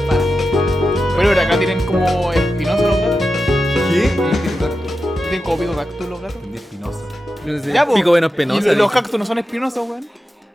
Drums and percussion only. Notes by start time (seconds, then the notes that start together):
0.11 kick, closed hi-hat
0.39 cross-stick, closed hi-hat
0.53 closed hi-hat
0.68 kick, closed hi-hat
0.96 closed hi-hat
1.10 closed hi-hat
1.24 kick, closed hi-hat
1.52 cross-stick, closed hi-hat
1.66 closed hi-hat
1.79 kick, closed hi-hat
2.07 cross-stick, closed hi-hat
2.22 closed hi-hat
2.36 kick, closed hi-hat
2.64 closed hi-hat
2.78 closed hi-hat
2.92 kick, closed hi-hat
3.20 closed hi-hat
3.34 cross-stick, closed hi-hat
3.48 kick, closed hi-hat
3.76 cross-stick, closed hi-hat
3.90 closed hi-hat
4.04 kick, snare
4.32 snare
4.46 snare
4.60 kick, closed hi-hat
4.88 cross-stick, closed hi-hat
5.02 closed hi-hat
5.16 kick, closed hi-hat
5.44 closed hi-hat
5.58 closed hi-hat
5.72 kick, cross-stick, closed hi-hat
6.01 cross-stick, closed hi-hat
6.15 closed hi-hat
6.29 kick, cross-stick, closed hi-hat
6.57 closed hi-hat
6.71 closed hi-hat
6.85 kick, closed hi-hat
7.13 cross-stick, closed hi-hat
7.27 closed hi-hat
7.41 kick, closed hi-hat
7.70 closed hi-hat
7.84 closed hi-hat
7.98 kick, cross-stick, closed hi-hat
8.26 cross-stick, closed hi-hat
8.40 closed hi-hat
8.54 kick, cross-stick, closed hi-hat
8.82 closed hi-hat
8.96 closed hi-hat